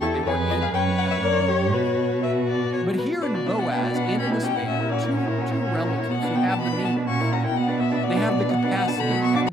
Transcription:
0.00 0.26 E2 medium
0.00 0.15 E4 soft
0.00 0.29 A4 medium
0.14 0.25 G4 soft
0.25 0.71 F2 soft
0.25 0.74 G#4 medium
0.25 0.71 B4 soft
0.25 0.35 C#5 medium
0.50 0.55 D#5 medium
0.62 0.67 F5 medium
0.74 1.22 F#2 soft
0.74 1.24 B4 soft
0.74 1.75 C#5 medium
0.74 0.82 G5 medium
0.98 1.03 F#5 medium
1.11 1.16 E5 medium
1.22 1.74 F#2 medium
1.22 1.49 A#4 soft
1.22 1.47 D5 medium
1.48 1.74 G4 soft
1.48 1.72 C#5 medium
1.73 3.02 B2 soft
1.73 2.22 F#4 soft
1.73 2.18 B4 soft
1.73 2.25 C#5 medium
2.22 3.00 F#4 soft
2.22 2.73 B4 soft
2.22 2.31 E5 medium
2.48 2.72 D5 soft
2.73 2.81 C#5 medium
2.98 3.06 B4 soft
3.22 4.63 B2 soft
3.22 3.35 D4 soft
3.22 3.36 B4 soft
3.22 3.30 D5 soft
3.34 3.48 F#4 soft
3.34 3.48 D5 soft
3.46 3.60 D4 soft
3.46 3.61 B4 soft
3.46 3.61 E5 soft
3.58 3.69 F#4 soft
3.58 3.71 D5 soft
3.58 3.70 F#5 soft
3.70 3.84 D4 soft
3.70 3.86 B4 soft
3.70 3.78 G5 soft
3.82 3.95 F#4 soft
3.82 3.98 D5 soft
3.94 4.08 D4 soft
3.94 4.10 B4 soft
3.94 4.18 F#5 medium
4.06 4.18 F#4 soft
4.06 4.20 D5 soft
4.18 4.32 C#4 soft
4.18 4.34 G4 soft
4.18 4.28 B5 medium
4.31 4.44 E4 soft
4.31 4.45 B4 soft
4.43 4.56 C#4 soft
4.43 4.58 G4 soft
4.43 4.58 G5 medium
4.54 4.66 E4 soft
4.54 4.67 B4 soft
4.54 4.67 F#5 soft
4.66 6.08 A#2 soft
4.66 4.80 C#4 soft
4.66 4.81 F#4 soft
4.66 4.91 E5 medium
4.79 4.92 E4 soft
4.79 4.93 A#4 soft
4.91 5.04 C#4 soft
4.91 5.06 F#4 soft
4.91 5.15 D5 soft
5.02 5.14 E4 soft
5.02 5.16 A#4 soft
5.14 5.27 C#4 soft
5.14 5.30 F#4 soft
5.14 6.13 C#5 medium
5.26 5.40 E4 soft
5.26 5.42 A#4 soft
5.38 5.52 C#4 soft
5.38 5.54 F#4 soft
5.51 5.62 E4 soft
5.51 5.64 A#4 soft
5.62 5.76 C#4 soft
5.62 5.78 F#4 soft
5.75 5.88 E4 soft
5.75 5.90 A#4 soft
5.87 6.00 C#4 soft
5.87 6.02 F#4 soft
5.99 6.10 E4 soft
5.99 6.12 A#4 soft
6.11 7.10 B2 soft
6.11 6.24 B3 soft
6.11 6.25 F#4 soft
6.11 6.37 F#5 medium
6.23 6.36 D4 soft
6.23 6.37 B4 soft
6.35 6.49 B3 soft
6.35 6.50 F#4 soft
6.35 6.48 G5 medium
6.47 6.59 D4 soft
6.47 6.60 B4 soft
6.47 6.60 A5 medium
6.60 6.73 B3 soft
6.60 6.74 F#4 soft
6.60 6.84 B5 medium
6.72 6.85 D4 soft
6.72 6.85 B4 soft
6.84 6.98 B3 soft
6.84 6.98 F#4 soft
6.84 6.93 A5 medium
6.96 7.07 D4 soft
6.96 7.07 B4 soft
7.08 7.55 A#2 soft
7.08 7.22 C#4 soft
7.08 7.22 F#4 soft
7.08 7.34 C#6 medium
7.20 7.34 E4 soft
7.20 7.33 A#4 soft
7.32 7.45 C#4 soft
7.32 7.45 F#4 soft
7.32 7.44 A#5 medium
7.44 7.55 E4 soft
7.44 7.55 A#4 soft
7.44 7.59 G5 medium
7.56 8.96 B2 soft
7.56 7.68 B3 soft
7.56 7.70 F#4 soft
7.56 7.79 F#5 medium
7.67 7.81 D4 soft
7.67 7.82 B4 soft
7.80 7.93 B3 soft
7.80 7.94 F#4 soft
7.80 8.05 E5 medium
7.92 8.03 D4 soft
7.92 8.03 B4 soft
8.04 8.17 B3 soft
8.04 8.18 F#4 medium
8.04 8.52 D5 medium
8.16 8.29 D4 soft
8.16 8.30 B4 soft
8.28 8.41 B3 soft
8.28 8.42 F#4 soft
8.39 8.51 D4 soft
8.39 8.52 B4 soft
8.51 8.65 B3 soft
8.51 8.65 F#4 soft
8.51 8.75 F#5 medium
8.64 8.77 D4 soft
8.64 8.77 B4 soft
8.75 8.89 B3 soft
8.75 8.90 F#4 soft
8.75 8.90 F#5 medium
8.88 8.99 D4 soft
8.88 9.00 B4 soft
8.88 9.01 A5 medium
8.99 9.39 B2 medium
8.99 9.13 D3 soft
8.99 9.49 F#4 medium
8.99 9.23 B5 medium
9.11 9.24 F#3 soft
9.23 9.36 B3 medium
9.23 9.35 C#6 medium
9.35 9.48 D4 soft
9.35 9.40 D6 medium

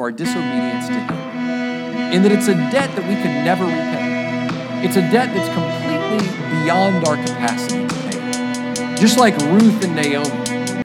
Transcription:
0.25 10.82 B2 medium
0.25 10.82 E3 medium
0.25 0.44 B3 medium
0.25 10.82 B3 medium
0.25 7.02 E4 medium
0.25 7.04 E5 medium
0.57 0.76 B3 medium
0.88 1.01 B3 medium
1.10 1.23 C4 medium
1.10 snare loud
1.31 1.87 B3 medium
1.95 2.14 B3 medium
2.27 2.46 B3 medium
2.59 2.72 B3 medium
2.80 2.93 C4 medium
2.80 snare loud
3.01 3.57 B3 medium
3.65 3.84 B3 medium
3.97 4.16 B3 medium
4.29 4.42 B3 medium
4.50 4.63 C4 medium
4.50 snare loud
4.71 5.27 B3 medium
5.35 5.54 E4 medium
5.67 5.86 E4 medium
5.99 6.12 G4 medium
6.20 6.33 A4 medium
6.20 snare loud
6.42 6.97 B4 medium
7.05 7.24 B3 medium
7.05 10.82 D4 medium
7.05 10.82 B4 medium
7.05 closed hi-hat medium
7.27 closed hi-hat soft
7.38 7.57 B3 medium
7.48 closed hi-hat medium
7.69 7.82 B3 medium
7.69 closed hi-hat soft
7.90 8.03 C4 medium
7.90 snare loud
7.90 closed hi-hat medium
8.12 8.67 B3 medium
8.12 closed hi-hat soft
8.33 closed hi-hat medium
8.54 closed hi-hat soft
8.76 8.95 B3 medium
8.76 closed hi-hat medium
8.97 closed hi-hat soft
9.08 9.27 B3 medium
9.18 closed hi-hat medium
9.39 9.52 B3 medium
9.39 closed hi-hat soft
9.61 9.74 C4 medium
9.61 snare loud
9.61 closed hi-hat medium
9.82 10.38 B3 medium
9.82 closed hi-hat soft
10.03 closed hi-hat medium
10.25 closed hi-hat soft
10.46 10.65 B3 medium
10.46 closed hi-hat medium
10.46 riser medium
10.67 closed hi-hat soft
10.78 10.82 B3 medium

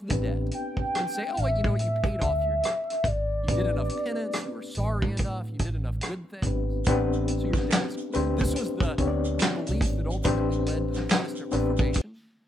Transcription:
0.09 0.50 A1 medium
0.09 3.44 B3 medium
0.09 3.45 C4 medium
0.09 3.45 D4 medium
0.09 3.46 G4 medium
0.09 kick medium
0.09 closed hi-hat medium
0.14 3.46 B4 medium
0.51 1.40 G5 loud
0.51 closed hi-hat medium
0.77 kick medium
0.95 cross-stick loud
0.95 closed hi-hat medium
1.37 1.62 A1 medium
1.37 1.80 E5 medium
1.37 closed hi-hat soft
1.64 2.18 A2 medium
1.64 kick medium
1.79 3.08 E5 medium
1.79 closed hi-hat medium
2.04 kick medium
2.21 2.61 D2 medium
2.21 kick medium
2.21 closed hi-hat medium
2.63 cross-stick loud
2.63 closed hi-hat medium
2.90 cross-stick soft
2.90 closed hi-hat soft
3.04 3.44 G#1 medium
3.04 5.60 D5 loud
3.04 kick medium
3.04 closed hi-hat medium
3.48 3.88 A1 medium
3.48 6.40 B3 medium
3.48 6.40 C4 medium
3.48 6.41 D4 medium
3.48 6.42 G4 soft
3.48 kick medium
3.48 closed hi-hat medium
3.52 6.42 B4 medium
3.89 closed hi-hat medium
4.33 cross-stick loud
4.33 closed hi-hat medium
4.75 5.04 A1 medium
4.75 closed hi-hat soft
5.02 5.56 A2 medium
5.02 kick medium
5.17 kick medium
5.17 closed hi-hat medium
5.59 5.99 A1 medium
5.59 kick medium
5.59 closed hi-hat medium
6.01 cross-stick medium
6.01 closed hi-hat medium
6.42 6.82 G#1 medium
6.42 6.86 B3 soft
6.42 6.86 C4 soft
6.42 6.87 D4 soft
6.42 6.88 G4 soft
6.42 kick medium
6.42 closed hi-hat medium
6.47 6.88 B4 medium
6.84 7.68 A1 loud
6.84 8.06 B3 loud
6.84 8.06 C4 loud
6.84 8.07 D4 loud
6.84 kick loud
6.84 closed hi-hat medium
6.84 maracas medium
6.89 8.07 G4 loud
6.89 8.07 B4 loud
7.13 maracas soft
7.28 closed hi-hat medium
7.53 kick medium
7.53 snare soft
7.53 maracas soft
7.71 finger snap medium
7.71 snare loud
7.71 clap medium
7.71 closed hi-hat medium
7.71 maracas medium
7.97 maracas soft
8.13 8.53 D2 medium
8.13 8.93 C4 medium
8.13 8.94 D4 medium
8.13 8.94 G4 medium
8.13 8.93 B4 medium
8.13 8.94 C5 loud
8.13 closed hi-hat medium
8.13 maracas soft
8.39 kick medium
8.39 maracas soft
8.56 closed hi-hat medium
8.56 maracas medium
8.80 muted fingered electric bass stroke soft
8.80 kick loud
8.80 maracas soft
8.98 9.37 D2 medium
8.98 10.17 B3 medium
8.98 10.18 C4 medium
8.98 10.18 D4 medium
8.98 10.18 G4 medium
8.98 9.07 C#5 medium
8.98 kick medium
8.98 closed hi-hat medium
9.07 10.22 D5 medium
9.25 maracas soft
9.39 finger snap medium
9.39 snare loud
9.39 clap medium
9.39 closed hi-hat medium
9.39 maracas medium
9.67 9.81 C2 medium
9.67 closed hi-hat soft
9.67 maracas soft
9.81 10.21 G#1 medium
9.81 kick medium
9.81 closed hi-hat medium
9.81 maracas medium
10.11 maracas soft
10.23 11.06 A1 loud
10.23 11.44 C4 medium
10.23 11.44 D4 loud
10.23 11.45 G4 loud
10.23 11.44 B4 loud
10.23 11.45 C5 loud
10.23 kick loud
10.23 closed hi-hat medium
10.23 maracas medium
10.52 maracas soft
10.66 closed hi-hat medium
10.94 snare soft
10.94 maracas soft
11.09 finger snap medium
11.09 snare loud
11.09 clap medium
11.09 closed hi-hat medium
11.09 maracas medium
11.35 maracas soft
11.51 11.91 A1 medium
11.51 12.02 B3 medium
11.51 12.02 C4 medium
11.51 12.02 D4 medium
11.51 12.02 G4 medium
11.51 12.02 B4 medium
11.51 closed hi-hat medium
11.51 maracas soft
11.77 kick loud
11.77 maracas soft
11.93 kick medium
11.93 closed hi-hat medium
11.93 maracas soft

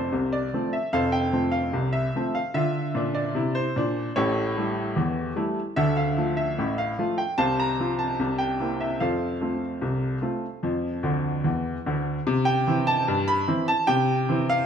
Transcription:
0.00 0.14 F1 medium
0.00 0.14 F2 medium
0.00 0.14 F3 soft
0.00 0.14 A3 soft
0.00 0.14 C4 soft
0.00 0.14 F4 medium
0.00 0.14 A4 medium
0.00 0.32 C5 medium
0.00 0.14 D5 medium
0.13 0.47 C2 medium
0.13 0.47 C3 medium
0.33 0.73 D5 medium
0.53 0.75 F3 soft
0.53 0.76 A3 soft
0.53 0.76 C4 soft
0.73 0.93 E5 medium
0.93 1.27 F1 medium
0.93 1.27 F2 medium
0.93 1.12 A4 medium
0.93 1.12 C5 medium
0.93 1.13 F5 medium
1.12 1.53 G5 medium
1.33 1.55 F3 soft
1.33 1.56 A3 soft
1.33 1.55 C4 soft
1.52 1.93 F5 medium
1.73 2.08 C2 medium
1.73 2.08 C3 medium
1.93 2.34 E5 medium
2.15 2.37 F3 soft
2.15 2.38 A3 soft
2.15 2.38 C4 soft
2.35 2.55 F5 medium
2.54 2.87 D3 medium
2.54 2.88 F4 medium
2.54 3.15 E5 medium
2.95 3.27 A#2 medium
2.95 3.28 D4 medium
3.15 3.55 D5 medium
3.35 3.67 C3 medium
3.35 3.68 E4 medium
3.55 4.16 C5 medium
3.76 4.08 A#2 medium
3.76 4.09 D4 medium
4.16 4.50 A1 medium
4.16 4.51 A2 medium
4.16 5.34 G4 medium
4.16 5.34 A4 medium
4.16 5.37 C#5 medium
4.56 4.78 G3 soft
4.56 4.79 A3 soft
4.56 4.79 E4 soft
4.96 5.31 E2 medium
4.96 5.31 E3 medium
5.36 5.58 G3 soft
5.36 5.59 A3 soft
5.36 5.59 E4 medium
5.76 6.11 D2 medium
5.76 6.11 D3 medium
5.76 5.96 A4 medium
5.76 5.97 E5 medium
5.97 6.37 F5 medium
6.17 6.39 F3 soft
6.17 6.40 A3 soft
6.17 6.40 F4 soft
6.37 6.78 E5 medium
6.58 6.93 A1 medium
6.58 6.93 A2 medium
6.78 7.19 F5 medium
6.99 7.21 F3 soft
6.99 7.21 A3 soft
6.99 7.21 F4 medium
7.18 7.38 G5 medium
7.38 7.73 C2 medium
7.38 7.73 C3 medium
7.38 7.58 C5 medium
7.38 7.58 F5 medium
7.38 7.59 A5 loud
7.60 8.00 A#5 medium
7.80 8.02 F3 soft
7.80 8.02 C4 soft
7.80 8.03 F4 soft
7.99 8.40 A5 medium
8.19 8.54 C2 medium
8.19 8.54 C3 medium
8.38 8.80 G5 medium
8.60 8.82 A#3 soft
8.60 8.83 C4 soft
8.60 8.83 E4 soft
8.81 9.01 E5 medium
9.00 9.36 F2 medium
9.00 9.35 F3 medium
9.00 11.42 A4 soft
9.00 11.42 C5 medium
9.00 11.46 F5 medium
9.41 9.64 A3 soft
9.41 9.64 C4 soft
9.41 9.65 F4 soft
9.81 10.17 C2 medium
9.81 10.17 C3 medium
10.22 10.45 A3 soft
10.22 10.45 C4 soft
10.22 10.46 F4 soft
10.63 10.98 F2 medium
10.63 10.98 F3 medium
11.03 11.35 D2 medium
11.03 11.35 D3 medium
11.44 11.76 E2 medium
11.44 11.76 E3 soft
11.86 12.17 D2 medium
11.86 12.17 D3 medium
12.27 12.62 C3 loud
12.45 12.87 G5 loud
12.67 12.90 E3 medium
12.67 12.90 C4 medium
12.67 12.90 E4 medium
12.87 13.28 A5 loud
13.08 13.43 G2 medium
13.28 13.69 B5 loud
13.48 13.71 E3 medium
13.48 13.71 C4 medium
13.48 13.71 E4 medium
13.68 13.89 A5 loud
13.87 14.23 C3 medium
13.87 14.49 G5 loud
14.29 14.52 E3 medium
14.29 14.52 C4 medium
14.29 14.53 E4 medium
14.50 14.66 F5 loud

